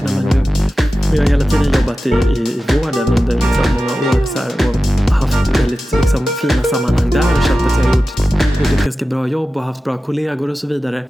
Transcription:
Already playing: G2
0.07 open hi-hat
0.31 kick, closed hi-hat
0.45 G1, closed hi-hat
0.55 open hi-hat
0.69 closed hi-hat
0.78 kick, snare, closed hi-hat
0.93 G1, closed hi-hat
1.03 open hi-hat
1.16 G1, closed hi-hat
1.26 G1, kick, closed hi-hat
1.40 closed hi-hat
1.50 A#3 D4 G4 A#4, closed hi-hat, open hi-hat
1.64 F1, closed hi-hat
1.74 kick, snare, closed hi-hat
1.88 closed hi-hat
1.98 closed hi-hat, open hi-hat
2.12 G1 A#3 D4 G4 A#4
2.22 kick, closed hi-hat
2.35 closed hi-hat
2.46 snare, closed hi-hat, open hi-hat
2.59 snare
2.69 kick, snare, closed hi-hat
2.83 snare, closed hi-hat
2.93 G4, closed hi-hat, open hi-hat
3.07 A#1, closed hi-hat
3.17 kick, closed hi-hat
3.31 closed hi-hat
3.41 A#3 D4 G4 A#4, closed hi-hat, open hi-hat
3.54 F1, snare, closed hi-hat
3.64 kick, snare, closed hi-hat
3.78 closed hi-hat
3.88 closed hi-hat, open hi-hat
4.02 A#3 D4 G4 A#4, snare
4.12 kick, closed hi-hat
4.26 closed hi-hat
4.36 snare, closed hi-hat, open hi-hat
4.50 snare, closed hi-hat
4.59 kick, snare, closed hi-hat
4.74 G1, closed hi-hat
4.84 closed hi-hat, open hi-hat
4.97 snare, closed hi-hat
5.07 G1, kick, closed hi-hat
5.21 closed hi-hat
5.31 A#3 D4 G4 A#4, closed hi-hat, open hi-hat
5.45 F1, closed hi-hat
5.55 kick, snare, closed hi-hat
5.69 closed hi-hat
5.79 closed hi-hat, open hi-hat
5.93 G1 A#3 D4 G4 A#4
6.03 kick, closed hi-hat
6.16 closed hi-hat
6.26 A#4, snare, closed hi-hat, open hi-hat
6.40 snare
6.50 kick, snare, closed hi-hat
6.64 A#4, snare, closed hi-hat
6.74 A#4, closed hi-hat, open hi-hat
6.88 A#1, closed hi-hat
6.98 kick, closed hi-hat
7.12 F4, closed hi-hat
7.22 A#3 D4 G4 A#4, closed hi-hat, open hi-hat
7.35 F1, snare, closed hi-hat
7.45 kick, snare, closed hi-hat
7.59 A#1, closed hi-hat
7.69 closed hi-hat, open hi-hat
7.83 A#3 D4 G4 A#4, snare, closed hi-hat
7.93 kick, closed hi-hat
8.07 closed hi-hat
8.17 G1, closed hi-hat, open hi-hat
8.31 G1, closed hi-hat
8.40 kick, snare, closed hi-hat
8.54 closed hi-hat
8.65 G1, snare, closed hi-hat, open hi-hat
8.78 snare, closed hi-hat

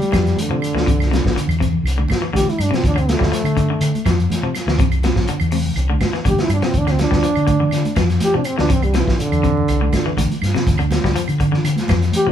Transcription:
Already playing: G3
0.01 closed hi-hat, high conga
0.12 F2 E3, kick, snare, closed hi-hat, high conga, claves
0.27 snare, closed hi-hat
0.37 closed hi-hat, high conga, low conga
0.41 D3
0.50 C3 F3
0.62 closed hi-hat, claves
0.75 D2 E3, snare
0.86 C2 C3, kick, closed hi-hat, high conga, low conga
1.00 snare, closed hi-hat, claves
1.11 C3, snare, closed hi-hat, high conga
1.25 A#1, kick, snare
1.35 D3, closed hi-hat, high conga
1.48 E2, closed hi-hat, claves
1.60 C3, kick, closed hi-hat
1.73 low conga
1.83 C2, closed hi-hat, high conga, claves
1.98 D3, high conga
2.08 kick, snare, closed hi-hat, high conga, claves
2.22 E3
2.33 A#1 D3 G4, snare, closed hi-hat, high conga, low conga
2.47 E4, muted fingered electric bass stroke, closed hi-hat, high conga
2.59 G2 D4, closed hi-hat, claves
2.71 C3, muted fingered electric bass stroke, snare, closed hi-hat
2.75 C4
2.84 D2 D4, kick, snare, closed hi-hat, high conga, low conga
2.96 D3 C4, closed hi-hat, claves
3.09 A3, snare, closed hi-hat, high conga
3.19 D2 G3, kick, snare
3.32 F3, snare, closed hi-hat
3.44 D3, closed hi-hat, claves
3.57 D3, kick, closed hi-hat
3.70 D3
3.81 D3, closed hi-hat, high conga, claves
3.95 closed hi-hat, high conga
4.05 F2 E3, kick, snare, closed hi-hat, high conga, claves
4.20 closed hi-hat
4.30 snare, closed hi-hat, high conga, low conga
4.43 C3 F3
4.55 snare, closed hi-hat, claves
4.67 D2 E3, snare
4.79 C2 C3, kick, closed hi-hat, high conga, low conga
4.92 closed hi-hat, claves
5.03 C3, snare, closed hi-hat, high conga
5.16 A#1, kick, snare
5.28 D3, closed hi-hat, high conga
5.40 E2, closed hi-hat, claves
5.52 C3, open hi-hat, high conga
5.66 low conga
5.76 C2, closed hi-hat, high conga, claves
5.90 D3, high conga
6.01 kick, snare, closed hi-hat, high conga, claves
6.13 E3, snare
6.25 A#1 D3 G4, kick, closed hi-hat, high conga, low conga
6.38 E4, muted fingered electric bass stroke, snare, closed hi-hat
6.49 G2, closed hi-hat, claves
6.53 D4
6.62 C3 C4, muted fingered electric bass stroke, snare, closed hi-hat
6.74 D2, kick, closed hi-hat, high conga, low conga
6.78 D4
6.87 D3 C4, snare, closed hi-hat, claves
6.99 D4, snare, closed hi-hat, high conga
7.11 D2 G3, kick, snare
7.23 F3, closed hi-hat, high conga
7.36 D3, closed hi-hat, claves
7.47 D3, kick, closed hi-hat, high conga
7.60 D3, low conga
7.71 D3, snare, closed hi-hat, claves
7.85 closed hi-hat, high conga
7.96 F2 E3, kick, snare, closed hi-hat, high conga, claves
8.10 snare, closed hi-hat
8.20 G4, snare, closed hi-hat, high conga, low conga
8.33 C3 F3 D4, high conga
8.44 C4, closed hi-hat, claves
8.58 D2 E3 D4, snare
8.69 C2 C3 C4, kick, closed hi-hat, high conga, low conga
8.83 G3, closed hi-hat, claves
8.94 C3 E3, snare, closed hi-hat, high conga
9.07 A#1, kick, snare
9.20 D3, closed hi-hat, high conga
9.32 E2, closed hi-hat, claves
9.43 C3, kick, closed hi-hat
9.57 low conga
9.68 C2, closed hi-hat, high conga, claves
9.81 D3, high conga
9.93 kick, snare, closed hi-hat, high conga, claves
10.06 E3
10.17 A#1 D3, closed hi-hat, high conga, low conga
10.30 muted fingered electric bass stroke, closed hi-hat, high conga
10.42 G2, snare, closed hi-hat, claves
10.54 C3, muted fingered electric bass stroke, snare, closed hi-hat
10.67 D2, kick, snare, closed hi-hat, high conga, low conga
10.78 D3, closed hi-hat, claves
10.91 snare, closed hi-hat, high conga
11.03 D2 G3, kick, snare
11.15 F3, closed hi-hat, high conga
11.28 D3, closed hi-hat, claves
11.40 D3, kick, closed hi-hat
11.52 D3, snare, low conga
11.63 D3, closed hi-hat, high conga, claves
11.76 snare, closed hi-hat, high conga
11.88 F2 E3, kick, snare, closed hi-hat, high conga, claves
12.02 snare, closed hi-hat
12.13 G4, closed hi-hat, high conga, low conga
12.27 C3 F3

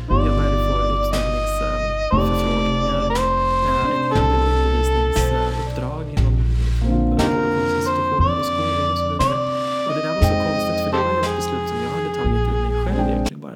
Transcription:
Already playing: A#3 C4 D#4 G4
0.08 G1 D#4 F4 G4 D5, brush sweep
1.12 D#5, brush sweep, snare, hi-hat pedal
2.11 F1 A3 C4 D5, brush sweep
2.15 D#4 G4
3.10 C5
3.15 brush sweep, snare, hi-hat pedal
3.81 C4 D4, muted upright bass stroke
4.13 C2 A4, brush sweep, snare
4.66 A4
5.16 B1 C5, brush sweep, snare, hi-hat pedal
5.66 D5
6.17 A#1, brush sweep, snare
6.82 A#3 C4
6.89 D3 F4
7.18 F2 D#4 G4 A#4, brush sweep, snare, hi-hat pedal
7.87 C5
8.19 F2 D5, brush sweep
9.19 C3 D5, brush sweep, snare, hi-hat pedal
9.89 D#5
10.20 F2 G#3 C4 D#4 G5, brush sweep, snare
10.93 G4 A4 C5
11.23 G#4, brush sweep, snare, hi-hat pedal
12.24 A#1, brush sweep
12.88 G#3
12.92 C4 D4
12.99 G5

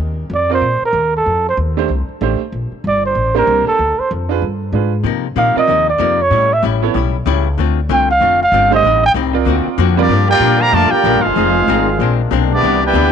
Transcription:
Already playing: D#2
0.30 F2
0.34 D5
0.50 C4 F4 A#4 C5 D5
0.61 A#2
0.82 A#4, muted upright bass stroke
0.93 D#2
1.17 A4
1.26 F2
1.49 C5
1.57 D#2
1.77 A3 D4 G4 C5
1.89 C2
2.08 muted upright bass stroke
2.21 A1 A3 D4 G4 C5
2.40 muted upright bass stroke
2.52 A#1
2.72 muted upright bass stroke
2.84 G1 D5
3.06 C5
3.15 A1
3.35 A#3 D4 G4 A#4 C5
3.47 C2
3.67 A4, muted upright bass stroke
3.79 D2
3.99 C5, muted upright bass stroke
4.11 F2
4.29 D4 F4 G#4 B4
4.42 G2
4.73 G#2 D4 F4 G#4 B4
5.04 C3 F3 A#3 D#4
5.36 A#2 C3 F3 A#3 D#4 F5
5.56 C4 F4 A#4 D5 D#5, muted upright bass stroke
5.67 D#2 C3 F3 A#3 D#4
5.90 D5
5.98 F2 C3 F3 A#3 D#4
6.22 C#5
6.31 A2 G3 C#4 E4
6.53 E5
6.62 A1 A2 G3 C#4 E4
6.82 B3 E4 A4 C#5
6.94 B1 A2 G3 C#4 E4
7.26 C#2 A2 G3 C#4 E4
7.58 D2 D3 A3 C4 F4
7.89 C2 D3 A3 C4 F4 G5
8.11 F5
8.20 F1 D3 A3 C4 F4
8.43 F5
8.52 G1 D3 A3 C4 F4
8.71 A3 D4 G4 C5 D#5
8.83 A1 A2 G3 C4
8.87 D#4
9.06 G5
9.14 C2 A2 G3 C4 D#4
9.33 C4 F4 A#4 D5
9.45 D2 D3 A#3 C4 F#4
9.66 muted upright bass stroke
9.78 F2 D3 A#3 C4 F#4
9.97 F3 G3 A#3 C4 D4 F4 G4 A#4 D5
10.09 G2 D3 F3 G3 A#3 D4 F4
10.28 A#3 D4 F4 G4 A#4 D5 G5
10.40 G2 A#2 F3 A#3 D4
10.59 D3 F3 A#3 G4 D5 F5 A#5
10.71 F2 G2 F3 A3 A#3 F4 A#4 D5 A5
10.75 D4
10.89 A#3 D4 F4 G4 A#4 D5 G5, muted upright bass stroke
11.04 A#1 G2 F3 A#3 D4
11.14 G1
11.21 G#3 C4 D#4 F4 G#4 C5 F5
11.25 F1
11.35 F1 D#3 F3 G#3 C4 D#4 G#4
11.68 G#1 F3 C4 D#4 G#4
11.99 A#1 A#2 G#3 A#3 C4 D4
12.31 B1 A#2 G#3 C4 D4
12.51 G3 B3 D4 E4 G4 D5
12.62 C2 B2 C3 E3 B3 D4
12.82 B3 E4 G4 B4 D5 G5
12.93 D2 C3 E3 B3 D4

